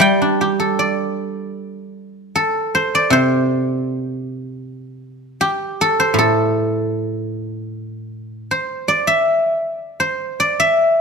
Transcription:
guzheng
Already playing: E3 C5 D5 E5
0.00 G3 G5
0.22 D4
0.41 G4
0.60 A4
0.79 D5
2.36 A4
2.75 C5
2.95 D5
3.10 C3 C5
5.41 G4
5.81 A4
6.00 C5
6.14 A2
6.19 A4
8.51 C5
8.88 D5
9.07 E5
10.00 C5
10.40 D5
10.60 E5

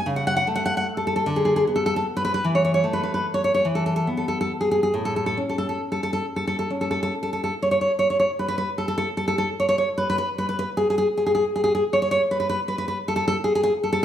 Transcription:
nylon-string guitar
0.06 C#3
0.16 F#5
0.27 F#5
0.37 F#5
0.47 A3
0.55 F#5
0.66 F#5
0.77 F#5
0.97 A4
1.07 A4
1.16 A4
1.26 D3
1.36 G#4
1.45 G#4
1.56 G#4
1.67 B3
1.76 A4
1.86 A4
1.96 A4
2.17 B4
2.25 B4
2.34 B4
2.44 E3
2.55 C#5
2.65 C#5
2.74 C#5
2.84 A3
2.93 B4
3.03 B4
3.14 B4
3.34 C#5
3.44 C#5
3.54 C#5
3.65 E3
3.75 A4
3.86 A4
3.96 A4
4.07 B3
4.17 A4
4.28 A4
4.41 A4
4.61 G#4
4.71 G#4
4.83 G#4
4.94 A2
5.05 A4
5.16 A4
5.26 A4
5.37 C#4
5.49 A4
5.58 A4
5.69 A4
5.92 A4
6.03 A4
6.13 A4
6.36 A4
6.47 A4
6.59 A4
6.70 C#4
6.81 A4
6.91 A4
7.03 A4
7.23 A4
7.33 A4
7.44 A4
7.62 C#5
7.71 C#5
7.81 C#5
7.99 C#5
8.10 C#5
8.20 C#5
8.39 B4
8.48 B4
8.58 B4
8.78 A4
8.88 A4
8.98 A4
9.17 A4
9.28 A4
9.38 A4
9.60 C#5
9.69 C#5
9.78 C#5
9.98 B4
10.10 B4
10.18 B4
10.38 B4
10.49 B4
10.59 B4
10.77 G#4
10.90 G#4
10.98 G#4
11.17 G#4
11.26 G#4
11.35 G#4
11.56 G#4
11.64 G#4
11.75 G#4
11.93 C#5
12.02 C#5
12.11 C#5
12.31 B4
12.40 B4
12.49 B4
12.68 B4
12.78 B4
12.88 B4
13.08 A4
13.16 A4
13.28 A4
13.44 G#4
13.55 G#4
13.63 G#4
13.84 A4
13.93 A4

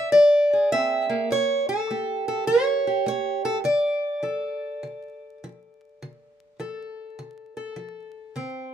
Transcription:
steel-string acoustic guitar
Already playing: E5
0.12 F3 D5
0.53 G#4
0.72 C4 E5
1.09 A#3
1.31 A2 C#5
1.69 A4
1.91 A3 G4
2.28 A4
2.47 E3 C#5
2.87 G4
3.06 A3 C#5
3.45 A4
3.64 D3 D5
4.23 F3 A4
4.83 D3
5.44 F3
6.02 D3
6.59 F3 A4
7.19 D3
7.57 A4
7.76 F3
8.36 D3 C4

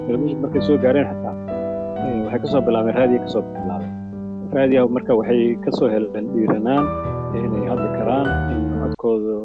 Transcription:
grand piano
Already playing: A2 D#3 E3 B3 F#5 G5
0.13 D#3
0.52 G2
0.56 D5
1.04 G3
1.48 B3 E4 E5
1.96 A2 F#5
2.48 F#3 E5
3.00 B3 D#4 F#5
3.55 G2 G5
4.13 G3
4.67 A3
5.20 G3
5.73 B3
6.28 G3
6.77 E2 D5 D6
7.05 B2
7.30 G3
7.55 B3
7.77 E4 E5 E6
8.03 G4
8.25 D#2 F#5 F#6
8.51 D#3
8.75 A3

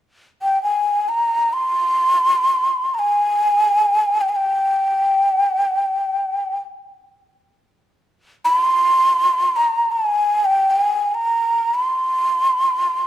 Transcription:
ney
0.42 G5
0.63 G#5
1.09 A#5
1.53 C6
2.94 A#5
2.99 G#5
4.21 G5
4.29 G#5
4.36 G5
8.45 B5
8.59 C6
9.56 A#5
9.92 G#5
10.45 G5
10.71 G5
10.82 G#5
11.15 A#5
11.74 C6

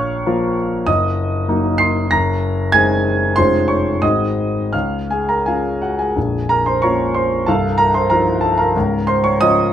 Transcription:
grand piano
Already playing: A#1 C#5 F5 C#6 F6
0.26 F3 A#3 F4
0.87 F#1 D#5 D#6
1.49 F#3 A#3 D#4
1.78 C6 C7
2.11 F#1 A#5 A#6
2.72 G#3 C4 D#4 G#5 G#6
3.36 F1 G#3 C#4 F4 C5 C6
3.68 C#5 C#6
4.02 G#1 G#3 C4 F#4 D#5 D#6
4.73 C#2 F5 F6
5.11 G#4 G#5
5.29 A#4 A#5
5.46 G#3 C#4 F4 G#4 F5 G#5
5.82 F#4 F#5
5.99 G#4 G#5
6.16 A#0 A#1
6.49 A#4 A#5
6.66 C5 C6
6.82 A#3 C#4 F4 C#5 A#5 C#6
7.14 C5 C6
7.46 C1 C2 A4 F5 A5
7.78 A#4 A#5
7.94 C5 C6
8.10 F3 D#4 F4 A#4 A#5
8.41 A4 A5
8.58 A#4 F5 A#5
8.76 C#1 C#2
9.07 C5 C6
9.24 C#5 C#6
9.41 F3 C#4 F4 D#5 D#6

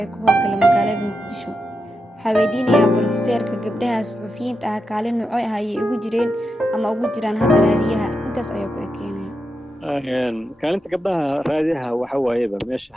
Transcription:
upright piano
Already playing: F2 F3 G#3 A#3 D#4 G4 F5
0.28 G5
0.61 F5
2.35 D#5
2.67 A#2 F3 G#3 C4
2.72 D4 G4 D5
5.76 G#4
6.19 A#4
6.60 C5
7.04 D5
7.40 D#2 A#2
7.46 D3 F3 D#5
7.52 G4

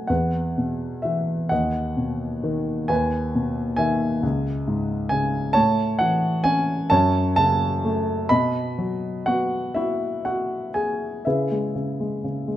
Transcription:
grand piano
Already playing: B2 F#3 A3 D#5 F#5 G#5
0.07 E2 B4 F#5
0.58 B2
1.02 E3 E5
1.49 D#2 D#5 F#5
1.97 B2
2.44 D#3
2.88 D#2 B4 G#5
3.35 B2
3.76 D#3 E5 G#5
4.23 C#2
4.68 G#2
5.09 C#3 G#5
5.53 A2 C#5 A5
5.99 E3 F#5
6.44 C#4 G#5
6.90 F#2 C#5 A5
7.36 C#3 A5
7.85 A3
8.29 B2 D#5 B5
8.78 F#3
9.26 B3 F#4 F#5
9.74 E4 F#4 E5
10.25 F#4 F#5
10.74 G#4 G#5
11.25 C#3 E4 G#4 B4 E5
11.52 G#3
11.75 C#3
12.00 G#3
12.24 C#3
12.48 G#3

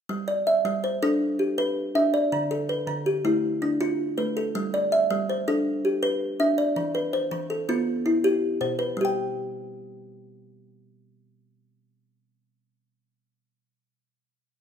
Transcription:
kalimba
0.09 G3
0.28 D5
0.47 E5
0.65 G3
0.84 C5
1.02 D4 A4
1.39 G4
1.58 B4
1.95 D4 E5
2.14 D5
2.32 D3
2.51 A4
2.69 B4
2.87 D3
3.06 G4
3.25 A3 E4
3.62 D4
3.81 F4
4.18 A3 B4
4.37 A4
4.55 G3
4.74 D5
4.92 E5
5.10 G3
5.30 C5
5.48 D4 A4
5.85 G4
6.03 B4
6.40 D4 E5
6.58 D5
6.76 E3
6.95 B4
7.13 C5
7.31 E3
7.50 A4
7.69 B3 F4
8.06 E4
8.24 G4
8.61 B2 C5
8.79 B4
8.97 G3
9.01 G4 G5

